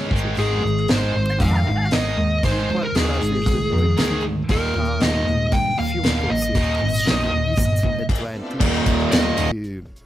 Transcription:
0.00 0.10 C#4 medium
0.10 0.33 G#1 medium
0.10 0.35 G#2 medium
0.10 0.36 D#3 medium
0.10 0.36 G#3 medium
0.10 kick medium
0.37 0.59 G#1 medium
0.37 0.61 G#2 medium
0.37 0.62 D#3 medium
0.37 0.62 G#3 medium
0.37 0.91 G#4 medium
0.37 open hi-hat soft
0.63 0.85 G#1 medium
0.63 0.86 G#2 medium
0.63 0.86 D#3 medium
0.88 1.11 G#1 medium
0.88 1.13 G#2 medium
0.88 1.13 D#3 medium
0.88 1.14 G#3 medium
0.88 1.43 C5 medium
0.88 snare loud
0.88 open hi-hat soft
1.14 1.37 G#1 medium
1.14 1.38 G#2 medium
1.14 1.38 D#3 medium
1.40 1.62 F2 medium
1.40 1.64 G#2 medium
1.40 1.64 D#3 medium
1.40 1.94 F5 medium
1.40 kick loud
1.40 open hi-hat soft
1.67 1.88 G#1 medium
1.67 1.90 G#2 medium
1.67 1.90 D#3 medium
1.91 2.14 G#1 medium
1.91 2.16 G#2 medium
1.91 2.16 D#3 medium
1.91 2.17 G#3 medium
1.91 2.44 D#5 medium
1.91 snare medium
1.91 open hi-hat soft
2.17 2.39 D#2 medium
2.17 2.41 G#2 medium
2.17 2.41 D#3 medium
2.43 2.65 G#1 medium
2.43 2.68 G#2 medium
2.43 2.68 D#3 medium
2.43 2.69 G#3 medium
2.43 2.84 C5 medium
2.43 kick medium
2.43 open hi-hat soft
2.69 2.91 C#2 medium
2.69 2.93 G#2 medium
2.69 2.93 D#3 medium
2.83 2.95 A#4 medium
2.95 3.17 D#2 medium
2.95 3.19 G#2 medium
2.95 3.20 D#3 medium
2.95 3.20 G#3 medium
2.95 4.24 G#4 medium
2.95 snare medium
2.95 open hi-hat soft
3.21 3.43 G#1 medium
3.21 3.44 G#2 medium
3.21 3.45 D#3 medium
3.46 3.68 C2 medium
3.46 3.70 G#2 medium
3.46 3.70 D#3 medium
3.46 kick loud
3.46 open hi-hat soft
3.72 3.94 F2 medium
3.72 3.95 G#2 medium
3.72 3.96 D#3 medium
3.97 4.42 D2 medium
3.97 4.22 G#2 medium
3.97 4.22 D#3 medium
3.97 4.22 G#3 medium
3.97 snare loud
3.97 open hi-hat soft
4.23 4.47 G#2 medium
4.23 4.47 D#3 medium
4.49 4.71 D#1 medium
4.49 4.73 D#2 medium
4.49 4.74 A#2 medium
4.49 4.74 D#3 medium
4.49 5.03 A#4 medium
4.49 kick loud
4.49 open hi-hat soft
4.75 4.97 D#1 medium
4.75 4.98 D#2 medium
4.75 4.98 A#2 medium
5.00 5.23 D#1 medium
5.00 5.25 D#2 medium
5.00 5.25 A#2 medium
5.00 5.25 D#3 medium
5.00 5.55 D#5 medium
5.00 snare medium
5.00 open hi-hat soft
5.26 5.48 D#1 medium
5.26 5.50 D#2 medium
5.26 5.50 A#2 medium
5.52 5.74 C#2 medium
5.52 5.75 D#2 medium
5.52 5.76 A#2 medium
5.52 5.78 G5 loud
5.52 kick loud
5.52 open hi-hat soft
5.77 5.99 D#1 medium
5.77 6.01 D#2 medium
5.77 6.02 A#2 medium
5.77 6.31 F5 medium
6.04 6.26 D#1 medium
6.04 6.28 D#2 medium
6.04 6.29 A#2 medium
6.04 6.29 D#3 medium
6.04 snare medium
6.04 open hi-hat soft
6.29 6.51 A#1 medium
6.29 6.53 D#2 medium
6.29 6.53 A#2 medium
6.29 8.06 D#5 medium
6.55 6.77 D#1 medium
6.55 6.79 D#2 medium
6.55 6.80 A#2 medium
6.55 6.80 D#3 medium
6.55 kick medium
6.55 open hi-hat soft
6.81 7.03 G#1 medium
6.81 7.04 D#2 medium
6.81 7.05 A#2 medium
7.06 7.29 A#1 medium
7.06 7.30 D#2 medium
7.06 7.31 A#2 medium
7.06 7.31 D#3 medium
7.06 snare loud
7.06 open hi-hat soft
7.33 7.54 D#1 medium
7.33 7.56 D#2 medium
7.33 7.56 A#2 medium
7.57 7.80 G1 medium
7.57 7.81 D#2 medium
7.57 7.81 A#2 medium
7.57 kick loud
7.57 open hi-hat medium
7.83 8.05 C#2 medium
7.83 8.07 D#2 medium
7.83 8.07 A#2 medium
7.83 kick medium
8.09 kick medium
8.09 crash medium
8.31 8.52 A3 medium
8.31 8.53 B3 medium
8.36 8.54 C4 medium
8.36 8.56 D4 medium
8.42 8.57 E4 medium
8.42 8.59 F4 medium
8.48 8.60 G4 medium
8.48 8.62 A4 medium
8.53 8.63 B4 medium
8.53 8.64 C5 medium
8.59 8.77 D#1 medium
8.59 9.38 D#2 medium
8.59 9.36 A#2 medium
8.59 9.52 A#3 medium
8.59 9.52 D#4 medium
8.59 9.52 G4 medium
8.59 8.66 D5 medium
8.59 9.52 D#5 medium
8.59 kick loud
8.59 crash loud
8.59 tambourine soft
8.63 9.35 D#3 loud
8.86 9.02 D#1 medium
8.86 kick medium
8.86 ride medium
8.86 tambourine medium
8.99 tambourine soft
9.12 9.28 D#1 medium
9.12 9.52 D#5 medium
9.12 snare loud
9.12 ride loud
9.12 tambourine loud
9.36 9.52 D#1 medium
9.36 9.52 D#2 medium
9.36 9.52 A#2 medium
9.36 9.52 D#3 medium
9.36 ride medium
9.36 tambourine medium

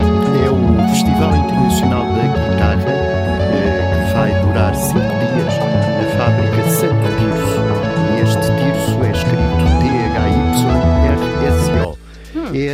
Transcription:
0.00 0.09 E2 loud
0.00 4.92 F#3 medium
0.00 4.92 A3 medium
0.00 0.49 G#4 medium
0.00 4.92 G#5 medium
0.13 0.19 F#2 medium
0.27 0.35 C#3 medium
0.40 0.45 E2 medium
0.53 0.65 F#2 loud
0.66 0.75 E2 loud
0.79 0.84 F#2 medium
0.79 1.31 F#5 loud
0.92 1.01 C#3 medium
1.05 1.10 E2 medium
1.18 1.30 F#2 loud
1.31 1.40 E2 loud
1.31 1.83 G#5 loud
1.44 1.49 F#2 medium
1.57 1.66 C#3 medium
1.70 1.76 E2 medium
1.83 1.96 F#2 loud
1.83 2.32 F#5 loud
1.96 2.05 E2 loud
2.09 2.15 F#2 medium
2.22 2.31 C#3 medium
2.35 2.41 E2 medium
2.35 2.72 C#5 medium
2.49 2.61 F#2 loud
2.62 2.70 E2 loud
2.75 2.80 F#2 medium
2.88 2.96 C#3 medium
2.88 3.36 C#5 medium
3.01 3.06 E2 medium
3.14 3.26 F#2 medium
3.27 3.36 E2 loud
3.39 3.45 F#2 medium
3.39 3.66 D5 medium
3.53 3.62 C#3 medium
3.66 3.71 E2 medium
3.66 4.40 C#5 medium
3.79 3.91 F#2 medium
3.92 4.01 E2 loud
4.05 4.10 F#2 medium
4.18 4.27 C#3 loud
4.31 4.40 F#2 medium
4.44 4.53 F#2 medium
4.57 4.69 F#2 loud
4.70 4.79 C#2 loud
4.83 4.92 C#2 loud
4.96 5.08 A2 loud
4.96 9.10 C#3 medium
4.96 11.85 E3 medium
4.96 9.10 A4 medium
4.96 5.48 C#5 loud
5.09 5.18 G#2 loud
5.22 5.28 A2 medium
5.35 5.44 E3 medium
5.48 5.54 G#2 medium
5.48 6.00 D5 loud
5.61 5.74 A2 loud
5.74 5.83 G#2 loud
5.87 5.93 A2 medium
6.00 6.09 E3 medium
6.00 6.54 C#5 loud
6.13 6.19 G#2 medium
6.26 6.39 A2 loud
6.40 6.48 G#2 loud
6.53 6.58 A2 medium
6.53 6.89 A4 medium
6.66 6.75 E3 medium
6.79 6.84 G#2 medium
6.92 7.04 A2 loud
7.05 7.14 G#2 loud
7.05 7.86 B4 medium
7.18 7.23 A2 medium
7.31 7.40 E3 medium
7.44 7.49 G#2 medium
7.57 7.69 A2 loud
7.70 7.79 G#2 loud
7.83 7.88 A2 medium
7.83 8.83 C#5 medium
7.96 8.05 E3 medium
8.09 8.15 G#2 medium
8.22 8.35 A2 loud
8.35 8.44 G#2 loud
8.48 8.54 A2 medium
8.61 8.70 E3 medium
8.74 8.80 G#2 medium
8.87 9.00 A2 loud
9.01 9.09 G#2 loud
9.14 9.19 E2 medium
9.14 11.85 B3 medium
9.14 11.85 A4 medium
9.14 9.67 B4 loud
9.27 9.36 B2 medium
9.40 9.45 D2 medium
9.53 9.65 E2 loud
9.66 9.75 D2 loud
9.66 10.18 G#5 loud
9.79 9.84 E2 medium
9.92 10.01 B2 medium
10.05 10.10 D2 medium
10.18 10.30 E2 loud
10.18 10.72 F#5 loud
10.31 10.40 D2 loud
10.44 10.49 E2 medium
10.57 10.66 B2 medium
10.70 10.75 D2 medium
10.70 11.06 E5 loud
10.83 10.95 E2 loud
10.96 11.05 D2 loud
11.09 11.15 E2 medium
11.22 11.31 B2 medium
11.22 11.76 B4 medium
11.35 11.41 D2 medium
11.48 11.61 E2 loud
11.61 11.70 D2 loud
11.74 11.80 E2 medium
11.74 11.85 C#5 medium

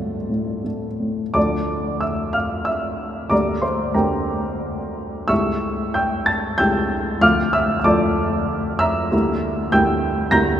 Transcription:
0.00 1.30 D2 soft
0.00 0.30 G2 soft
0.00 0.15 A2 soft
0.00 0.61 F4 soft
0.00 0.61 A4 soft
0.00 0.64 D5 medium
0.29 0.86 A2 soft
0.64 1.22 A3 soft
1.00 1.35 A2 soft
1.34 3.27 D2 soft
1.34 3.27 F3 soft
1.34 3.27 A3 soft
1.34 3.27 D4 soft
1.34 1.98 D5 medium
1.34 1.98 A5 soft
1.34 2.01 D6 medium
2.01 2.32 E5 soft
2.01 2.34 E6 medium
2.33 2.65 F5 soft
2.33 2.66 F6 medium
2.65 3.27 E5 medium
2.65 3.30 E6 medium
3.30 3.93 D2 soft
3.30 3.93 G3 soft
3.30 3.94 A#3 soft
3.30 3.94 D4 soft
3.30 3.62 D5 medium
3.30 3.61 A#5 medium
3.30 3.63 D6 medium
3.62 3.93 C5 soft
3.62 3.95 C6 medium
3.94 5.25 D2 soft
3.94 5.25 G3 soft
3.94 5.26 A#3 soft
3.94 5.26 D4 soft
3.94 5.26 A#4 soft
3.94 5.26 G5 medium
3.94 5.29 A#5 medium
5.28 6.55 C#2 soft
5.28 6.55 G3 soft
5.28 6.56 A3 soft
5.28 6.56 E4 soft
5.28 5.92 E5 medium
5.28 5.92 C#6 medium
5.28 5.94 E6 medium
5.94 6.26 G5 medium
5.94 6.25 E6 medium
5.94 6.27 G6 medium
6.26 6.57 A5 medium
6.26 6.59 A6 medium
6.58 7.20 C#2 soft
6.58 7.20 G3 soft
6.58 7.20 A3 soft
6.58 7.20 E4 soft
6.58 7.18 G5 medium
6.58 7.18 E6 medium
6.58 7.21 G6 medium
7.21 7.83 D2 medium
7.21 7.84 F3 soft
7.21 7.84 A3 soft
7.21 7.84 F4 soft
7.21 7.52 F5 medium
7.21 7.52 D6 medium
7.21 7.54 F6 medium
7.53 7.77 E5 medium
7.53 7.78 E6 medium
7.79 7.86 E6 medium
7.84 9.08 D2 soft
7.84 9.08 F3 soft
7.84 9.08 A3 soft
7.84 9.08 F4 soft
7.84 8.77 D5 medium
7.84 8.77 A5 medium
7.84 8.80 D6 medium
8.79 9.69 E5 medium
8.79 9.69 A#5 medium
8.79 9.71 E6 medium
9.12 9.71 D2 medium
9.12 9.71 G3 soft
9.12 9.72 A#3 soft
9.12 9.72 E4 soft
9.72 10.30 D2 medium
9.72 10.31 G3 soft
9.72 10.31 A#3 soft
9.72 10.31 E4 soft
9.72 10.29 G5 medium
9.72 10.30 E6 medium
9.72 10.31 G6 medium
10.31 10.60 D2 medium
10.31 10.60 G3 soft
10.31 10.60 A#3 soft
10.31 10.60 E4 soft
10.31 10.60 A#5 medium
10.31 10.60 G6 medium
10.31 10.60 A#6 loud

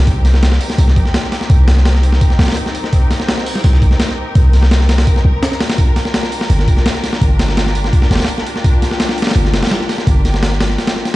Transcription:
0.00 0.59 C2 medium
0.00 5.74 G4 medium
0.07 5.75 C4 medium
0.07 5.75 D#4 medium
0.07 11.15 A#4 medium
0.07 kick loud
0.07 open hi-hat medium
0.25 snare soft
0.25 open hi-hat medium
0.34 snare soft
0.43 snare loud
0.43 open hi-hat medium
0.52 snare medium
0.61 open hi-hat medium
0.70 snare medium
0.78 0.98 C2 medium
0.78 open hi-hat medium
0.88 snare soft
0.96 1.05 A#1 medium
0.96 kick medium
0.96 open hi-hat medium
1.05 snare soft
1.14 snare loud
1.14 open hi-hat medium
1.23 snare soft
1.32 snare soft
1.32 open hi-hat medium
1.41 snare medium
1.50 2.20 C2 medium
1.50 kick loud
1.50 open hi-hat medium
1.68 snare loud
1.68 open hi-hat medium
1.77 snare soft
1.85 snare loud
1.85 open hi-hat medium
1.95 snare soft
2.03 open hi-hat medium
2.13 snare soft
2.21 kick loud
2.21 open hi-hat medium
2.30 snare soft
2.39 2.47 C2 medium
2.39 snare medium
2.39 open hi-hat medium
2.44 snare medium
2.44 open hi-hat medium
2.48 snare medium
2.48 open hi-hat medium
2.52 snare medium
2.52 open hi-hat medium
2.57 open hi-hat medium
2.66 snare soft
2.75 open hi-hat medium
2.84 snare soft
2.93 kick loud
2.93 open hi-hat medium
3.11 snare soft
3.11 open hi-hat medium
3.20 snare soft
3.28 snare loud
3.28 open hi-hat medium
3.38 snare medium
3.46 open hi-hat medium
3.55 snare medium
3.64 3.83 C2 loud
3.64 open hi-hat medium
3.73 snare soft
3.82 3.90 A#1 medium
3.82 kick medium
3.82 open hi-hat medium
3.91 snare soft
4.00 snare loud
4.00 open hi-hat medium
4.09 snare soft
4.35 5.06 C2 medium
4.35 kick loud
4.35 open hi-hat medium
4.53 snare soft
4.53 open hi-hat medium
4.63 snare soft
4.71 snare loud
4.71 open hi-hat medium
4.80 snare soft
4.89 snare loud
4.89 open hi-hat medium
4.98 snare loud
4.98 open hi-hat medium
5.07 kick loud
5.07 open hi-hat medium
5.16 snare soft
5.25 5.33 C2 medium
5.43 snare loud
5.43 open hi-hat medium
5.52 snare soft
5.61 snare loud
5.61 open hi-hat medium
5.70 snare loud
5.70 open hi-hat medium
5.78 11.15 D4 medium
5.78 11.15 F4 medium
5.78 11.15 G4 medium
5.78 kick loud
5.78 open hi-hat medium
5.96 snare soft
5.96 open hi-hat medium
6.05 snare soft
6.14 snare loud
6.14 open hi-hat medium
6.23 snare medium
6.32 open hi-hat medium
6.41 snare medium
6.50 6.69 G1 loud
6.50 open hi-hat medium
6.59 snare soft
6.68 6.76 F1 medium
6.68 kick medium
6.68 open hi-hat medium
6.77 snare soft
6.86 snare loud
6.86 open hi-hat medium
6.95 snare soft
7.04 snare medium
7.04 open hi-hat medium
7.13 snare medium
7.21 7.91 G1 medium
7.21 kick loud
7.21 open hi-hat medium
7.39 snare loud
7.39 open hi-hat medium
7.48 snare medium
7.57 snare loud
7.57 open hi-hat medium
7.66 snare soft
7.75 open hi-hat medium
7.84 snare soft
7.93 kick loud
7.93 open hi-hat medium
8.02 snare soft
8.11 8.19 G1 medium
8.11 snare medium
8.11 open hi-hat medium
8.15 snare medium
8.15 open hi-hat medium
8.20 snare medium
8.20 open hi-hat medium
8.24 snare medium
8.24 open hi-hat medium
8.29 open hi-hat medium
8.38 snare soft
8.47 open hi-hat medium
8.56 snare soft
8.64 kick loud
8.64 open hi-hat medium
8.82 snare soft
8.82 open hi-hat medium
8.91 snare soft
9.00 snare loud
9.00 open hi-hat medium
9.09 snare medium
9.18 open hi-hat medium
9.22 snare medium
9.22 open hi-hat medium
9.27 snare medium
9.27 open hi-hat medium
9.31 snare medium
9.31 open hi-hat medium
9.36 9.55 G1 medium
9.36 open hi-hat medium
9.45 snare soft
9.53 9.62 F1 medium
9.53 snare loud
9.53 open hi-hat medium
9.63 snare medium
9.63 open hi-hat medium
9.67 snare medium
9.67 open hi-hat medium
9.71 snare loud
9.71 open hi-hat medium
9.81 snare soft
9.89 snare soft
9.89 open hi-hat medium
9.98 snare medium
10.07 10.77 G1 medium
10.07 kick loud
10.07 open hi-hat medium
10.25 snare soft
10.25 open hi-hat medium
10.34 snare medium
10.43 snare loud
10.43 open hi-hat medium
10.52 snare soft
10.60 snare loud
10.60 open hi-hat medium
10.70 snare soft
10.78 snare soft
10.78 open hi-hat medium
10.87 snare loud
10.87 open hi-hat medium
10.96 snare soft
11.05 snare soft
11.05 open hi-hat medium

